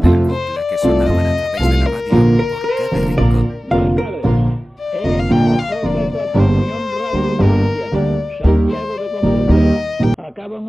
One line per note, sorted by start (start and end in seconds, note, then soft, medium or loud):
0.03 0.25 F2 medium
0.03 0.26 F2 medium
0.03 0.26 C3 medium
0.03 0.26 F3 medium
0.03 0.26 A3 medium
0.03 0.25 C4 medium
0.03 0.25 F4 medium
0.03 0.27 F4 medium
0.03 0.25 A4 medium
0.31 0.58 C5 medium
0.56 1.08 D5 medium
0.81 1.05 C2 medium
0.81 1.05 C3 medium
0.81 1.05 F3 soft
0.81 1.05 A3 soft
0.81 1.04 C4 soft
0.81 1.04 F4 soft
0.81 1.05 F4 soft
0.81 1.04 A4 medium
1.06 1.30 F2 medium
1.06 1.31 F2 medium
1.06 1.31 C3 soft
1.06 1.31 F3 medium
1.06 1.31 A3 soft
1.06 1.30 C4 soft
1.06 1.30 F4 soft
1.06 1.31 F4 soft
1.06 1.30 A4 medium
1.06 1.59 D#5 medium
1.58 1.82 C2 medium
1.58 1.83 C2 medium
1.58 1.83 C3 medium
1.58 1.82 F3 soft
1.58 1.83 A3 soft
1.58 1.82 C4 soft
1.58 1.82 F4 soft
1.58 1.83 F4 soft
1.58 1.82 A4 medium
1.58 1.88 F5 medium
1.86 3.71 A#4 medium
2.12 2.34 A#1 medium
2.12 2.35 A#1 medium
2.12 2.34 A#2 medium
2.12 2.34 D3 medium
2.12 2.35 F3 medium
2.12 2.34 A#3 medium
2.12 2.35 D4 medium
2.12 2.35 F4 medium
2.12 2.35 A#4 medium
2.39 2.66 A#4 medium
2.64 3.17 C5 medium
2.91 3.14 F1 soft
2.91 3.14 F1 medium
2.91 3.14 F2 soft
2.91 3.14 D3 soft
2.91 3.14 F3 soft
2.91 3.14 A#3 soft
2.91 3.14 D4 soft
2.91 3.14 F4 soft
2.91 3.14 A#4 soft
3.17 3.40 A#1 medium
3.17 3.41 A#1 medium
3.17 3.40 A#2 medium
3.17 3.40 D3 soft
3.17 3.40 F3 soft
3.17 3.40 A#3 soft
3.17 3.40 D4 soft
3.17 3.40 F4 soft
3.17 3.40 A#4 medium
3.17 3.71 D5 medium
3.71 3.94 F1 medium
3.71 3.94 F1 soft
3.71 3.94 F2 soft
3.71 3.94 D3 soft
3.71 3.94 F3 soft
3.71 3.94 A#3 soft
3.71 3.94 D4 soft
3.71 3.94 F4 soft
3.71 3.94 A#4 medium
3.71 3.96 F5 medium
3.98 4.23 A#4 medium
4.23 4.46 A#1 medium
4.23 4.46 A#2 medium
4.23 4.46 D3 medium
4.23 4.46 F3 medium
4.23 4.46 A#3 soft
4.23 4.46 D4 medium
4.23 4.46 F4 medium
4.23 4.46 A#4 medium
4.79 5.06 D5 medium
5.04 5.26 F1 soft
5.04 5.26 F2 soft
5.04 5.26 D3 soft
5.04 5.26 F3 soft
5.04 5.26 A#3 soft
5.04 5.26 D4 soft
5.04 5.26 F4 soft
5.04 5.26 A#4 soft
5.04 5.20 D#5 medium
5.19 5.33 F5 medium
5.30 5.52 A#1 medium
5.30 5.52 A#2 medium
5.30 5.52 D3 medium
5.30 5.52 F3 medium
5.30 5.52 A#3 medium
5.30 5.52 D4 medium
5.30 5.52 F4 medium
5.30 5.52 A#4 medium
5.30 5.61 G5 medium
5.59 5.73 F5 medium
5.72 5.88 D#5 medium
5.82 6.05 F1 soft
5.82 6.05 F2 soft
5.82 6.05 D3 soft
5.82 6.04 F3 soft
5.82 6.05 A#3 soft
5.82 6.04 D4 soft
5.82 6.04 F4 soft
5.82 6.05 F4 soft
5.82 6.05 A#4 soft
5.82 6.10 D5 medium
6.12 6.41 D5 medium
6.34 6.57 G1 medium
6.34 6.57 G2 medium
6.34 6.57 D3 medium
6.34 6.57 G3 medium
6.34 6.57 A#3 medium
6.34 6.56 D4 medium
6.34 6.56 G4 medium
6.34 6.57 G4 medium
6.34 6.56 A#4 medium
6.39 7.44 C5 medium
7.13 7.35 D2 soft
7.13 7.35 D3 soft
7.13 7.35 G3 soft
7.13 7.35 A#3 soft
7.13 7.35 D4 soft
7.13 7.35 G4 soft
7.13 7.36 G4 soft
7.13 7.35 A#4 soft
7.38 7.61 G1 medium
7.38 7.61 G2 medium
7.38 7.61 D3 medium
7.38 7.61 G3 medium
7.38 7.61 A#3 medium
7.38 7.61 D4 medium
7.38 7.61 G4 medium
7.38 7.61 A#4 medium
7.38 7.96 A#4 medium
7.92 8.13 D2 soft
7.92 8.14 D2 medium
7.92 8.14 D3 soft
7.92 8.13 G3 soft
7.92 8.14 A#3 soft
7.92 8.13 D4 soft
7.92 8.13 G4 soft
7.92 8.14 G4 soft
7.92 8.14 A#4 soft
7.92 8.32 D5 medium
8.44 8.66 D#2 medium
8.44 8.66 D#3 medium
8.44 8.66 G3 medium
8.44 8.66 A#3 medium
8.44 8.66 D#4 medium
8.44 8.66 G4 medium
8.44 8.66 A#4 medium
8.70 8.99 C5 medium
8.97 9.52 D5 medium
9.22 9.44 A#1 soft
9.22 9.45 A#1 medium
9.22 9.44 A#2 soft
9.22 9.44 D#3 soft
9.22 9.44 G3 soft
9.22 9.44 A#3 soft
9.22 9.44 D#4 soft
9.22 9.44 G4 soft
9.22 9.44 A#4 soft
9.48 9.70 D#2 medium
9.48 9.70 D#3 medium
9.48 9.70 G3 medium
9.48 9.70 A#3 medium
9.48 9.70 D#4 medium
9.48 9.70 G4 medium
9.48 9.70 A#4 medium
9.48 10.05 D#5 medium
9.99 10.14 A#1 soft
9.99 10.14 A#1 medium
9.99 10.14 A#2 medium
9.99 10.14 D#3 soft
9.99 10.14 G3 soft
9.99 10.14 A#3 soft
9.99 10.14 D#4 soft
9.99 10.14 G4 soft
9.99 10.14 A#4 soft
9.99 10.14 G5 medium